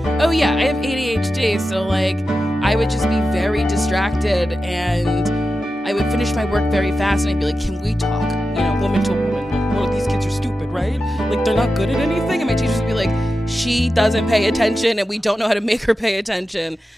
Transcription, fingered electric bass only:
\new Staff \with { instrumentName = "Fingered electric bass" } { \clef bass \time 4/4 \key d \mixolydian \tempo 4 = 81 d,4. fis,4 fis,4 c,8 | d,8. d,8. d,4 a,,4 r8 | d,8. d,8. d,4 a,,4 g,,8~ | g,,8. g,,8. g,,4 d,4 a,,8~ |
a,,8 r16 a,,8. a,,4 e,4. | }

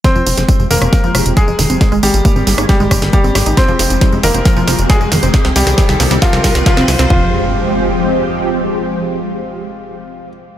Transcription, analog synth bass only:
\new Staff \with { instrumentName = "Analog synth bass" } { \clef bass \time 4/4 \key f \minor \tempo 4 = 136 r16 f,,16 f,,16 f,,16 r16 f,,16 f,,16 f,,16 r16 f,,16 f,,16 f,,16 r16 f,,16 f,,16 f,,16 | r16 aes,,16 aes,,16 aes,,16 r16 aes,,16 aes,,16 aes,,16 r16 aes,,16 aes,,16 aes,,16 r16 aes,,16 aes,,16 aes,,16 | r16 f,,16 f,,16 f,,16 r16 f,,16 f,,16 f,,16 r16 f,,16 f,,16 f,,16 r16 f,,16 f,,16 f,,16 | r16 c,16 c,16 c,16 r16 c,16 c,16 c,16 r16 c,16 c,16 c,16 r16 c,16 c,16 c,16 |
f,,2. r4 | r1 | }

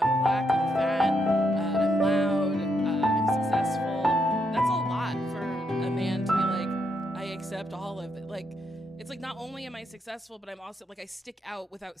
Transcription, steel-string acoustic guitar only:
\new Staff \with { instrumentName = "Steel-string acoustic guitar" } { \time 3/4 \key e \minor \tempo 4 = 112 << { r8 c'8 e'8 c'8 e'8 g8~ | g8 d'8 e'8 d'8 e'8 b8 | r8 c'8 e'8 c'8 e'8 a8 | r8 b8 g'8 b8 g'8 g8 |
<e g b g'>2.~ | <e g b g'>2. | } \\ { c4 e4 g,4 | g,4 d4 g,4 | a,4 e4 e,4 | b,4 e4 b,4 |
e,2.~ | e,2. | } >> }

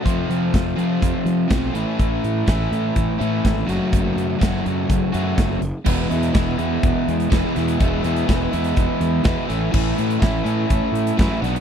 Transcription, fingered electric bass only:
\new Staff \with { instrumentName = "Fingered electric bass" } { \clef bass \time 4/4 \key a \major \tempo 4 = 124 f,8 f8 f,8 f8 f,16 r16 f8 b,,8 a,,16 r16 | a,,8 a,8 a,,8 a,8 a,,16 r16 a,8 gis,,8 fis,,16 r16 | fis,,8 fis,8 fis,,8 fis,8 fis,,16 r16 fis,8 fis,,8 fis,,16 r16 | e,,8 e,8 e,,8 e,8 e,,16 r16 e,8 e,,16 r16 e,8 |
e,,8 e,8 e,,8 e,8 e,,16 r16 e,8 e,16 r16 a,,8 | a,,8 a,8 a,,8 a,8 a,,16 r16 a,8 fis,16 r16 b,,8 | }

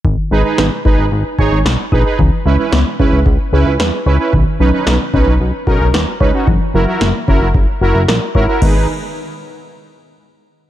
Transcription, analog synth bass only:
\new Staff \with { instrumentName = "Analog synth bass" } { \clef bass \time 4/4 \key gis \minor \tempo 4 = 112 gis,,16 r16 gis,,16 r16 gis,,16 r16 gis,,16 gis,,16 gis,,16 r16 gis,,16 gis,,16 b,,16 r16 ais,,16 r16 | cis,16 r16 cis,16 r16 cis,16 r16 cis,16 cis,16 cis,16 r16 cis,16 cis,16 e,16 r16 cis,16 r16 | b,,16 r16 b,,16 r16 b,,16 r16 b,,16 b,,16 b,,16 r16 b,,16 b,,16 dis,16 r16 cis,16 r16 | fis,,16 r16 fis,,16 r16 fis,,16 r16 fis,,16 fis,,16 fis,,16 r16 fis,,16 fis,,16 ais,,16 r16 gis,,16 r16 |
gis,,8 r2. r8 | }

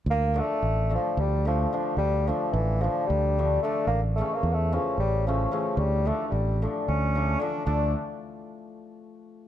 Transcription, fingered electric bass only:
\new Staff \with { instrumentName = "Fingered electric bass" } { \clef bass \time 7/8 \key d \minor \tempo 4 = 110 d,4 a,,4 d,4. | d,4 a,,4 d,4. | a,,4 e,4 a,,4. | d,4 a,,4 d,4. |
d,8 r2. | }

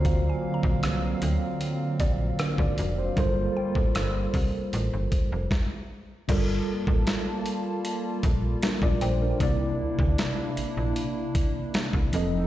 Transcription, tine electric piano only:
\new Staff \with { instrumentName = "Tine electric piano" } { \time 4/4 \key g \minor \tempo 4 = 77 << { r2. <d' ais'>16 <fis' d''>8 c''16~ | c''16 r2. r8. | r2. <d' bes'>16 <f' d''>16 c''16 <d' bes'>16~ | <d' bes'>16 r2. r8. | } \\ { <d ais eis' fis' c''>2.~ <d ais eis' fis' c''>8 r8 | <g f' a' bes' c''>2. r4 | <g f' a' bes'>1 | <c bes e' d''>2.~ <c bes e' d''>8 <f c' a' ees''>8 | } >> }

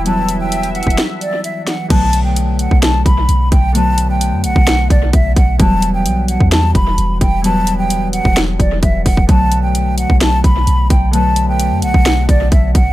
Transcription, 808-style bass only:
\new Staff \with { instrumentName = "808-style bass" } { \clef bass \time 4/4 \key b \minor \tempo 4 = 130 e,,4.~ e,,16 e,,16 r2 | b,,4.~ b,,16 b,,8. b,,8 b,,8 b,,8~ | b,,4~ b,,16 fis,16 b,,16 b,,8. b,,8 b,,8 b,,8 | e,,4 b,,8. e,8. e,,8 e,,8 e,,8~ |
e,,4.~ e,,16 e,,8. e,,8 e,,8 e,,8 | b,,4.~ b,,16 b,,8. b,,8 b,,8 b,,8~ | b,,4~ b,,16 fis,16 b,,16 b,,8. b,,8 b,,8 b,,8 | }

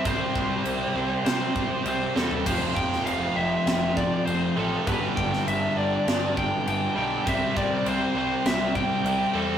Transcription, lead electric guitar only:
\new Staff \with { instrumentName = "Lead electric guitar" } { \time 4/4 \key c \major \tempo 4 = 100 c''2 c''4 c''8 a'8 | c''8 g''8 f''8 e''4 d''8 c''8 a'8 | b'8 g''8 e''8 d''4 g''8 g''8 g''8 | e''8 d''8 c''8 c''8 e''8 g''4 a'8 | }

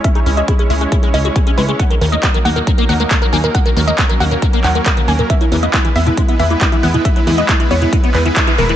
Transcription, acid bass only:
\new Staff \with { instrumentName = "Acid bass" } { \clef bass \time 4/4 \key dis \phrygian \tempo 4 = 137 cis'16 dis'16 cis'16 fis'16 e'16 cis'16 gis16 gis16 e'16 gis16 cis'16 fis'16 cis16 cis'16 gis16 gis16 | dis16 dis16 dis16 gis16 fis16 dis16 ais16 ais,16 fis16 ais16 dis16 gis16 dis,16 dis16 ais16 ais,16 | dis16 dis16 dis16 gis16 fis16 dis16 ais16 ais,16 fis16 ais16 dis16 gis16 dis,16 dis16 ais16 ais,16 | e16 fis16 e16 ais16 gis16 e16 b16 b,16 gis16 b16 e16 ais16 e,16 e16 b16 b,16 |
e16 fis16 e16 ais16 gis16 e16 b16 b,16 gis16 b16 e16 dis16 e'16 e16 e16 e16 | }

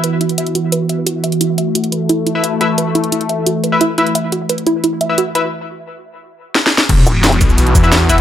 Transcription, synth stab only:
\new Staff \with { instrumentName = "Synth stab" } { \time 4/4 \key c \lydian \tempo 4 = 175 r1 | r2 r8. <e' b' e''>16 r8 <e' b' e''>16 r16 | r2 r8. <e' b' e''>16 r8 <e' b' e''>16 r16 | r2 r8. <e' b' e''>16 r8 <e' b' e''>16 r16 |
r1 | r2 r8. <e' b' e''>16 r8 <e' b' e''>16 r16 | }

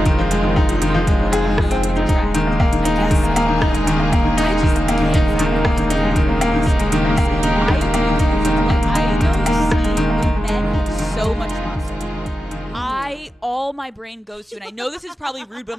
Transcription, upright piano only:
\new Staff \with { instrumentName = "Upright piano" } { \clef bass \time 4/4 \key ees \mixolydian \tempo 4 = 118 ees16 f16 aes16 ees16 ees'16 f16 ees16 f16 aes16 ees16 aes'16 aes16 f16 c'16 c'16 ees'16 | ees'16 aes16 ees16 bes16 bes16 ees16 ees'16 aes16 ees16 bes16 bes16 ees16 ees'16 aes16 ees16 bes16 | bes16 ees16 ees'16 aes16 ees16 bes16 bes16 ees16 ees'16 aes16 ees16 bes16 bes16 ees16 ees'16 aes16 | ees16 bes16 bes16 ees16 ees'16 aes16 ees16 bes16 bes16 ees16 ees'16 aes16 ees16 bes16 bes16 ees16 |
ees'16 aes16 ees16 bes16 bes16 ees16 ees'16 aes16 ees16 bes16 bes16 ees16 ees'16 aes16 ees16 bes16 | ees16 aes16 aes16 ees16 ees'16 f16 ees16 aes16 aes16 ees16 ees'16 f16 ees16 aes16 aes16 ees16 | ees'16 f16 ees16 aes16 aes16 ees16 ees'16 f16 ees16 aes16 aes16 ees16 ees'16 f16 ees16 aes16 | }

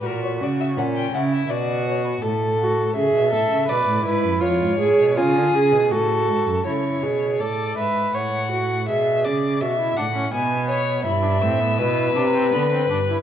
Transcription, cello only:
\new Staff \with { instrumentName = "Cello" } { \clef bass \time 3/4 \key b \minor \tempo 4 = 82 ais,8 cis8 ais,8 cis8 b,4 | a,4 cis16 b,16 a,16 cis16 b,16 a,16 gis,16 fis,16 | eis,16 gis,16 a,16 b,16 cis16 d16 cis16 b,16 a,8 gis,16 fis,16 | cis8 b,8 a,8 gis,8 a,4 |
b,8 cis8 b,8 a,8 b,4 | \key e \minor g,8 a,8 b,8 c8 d8 g,8 | }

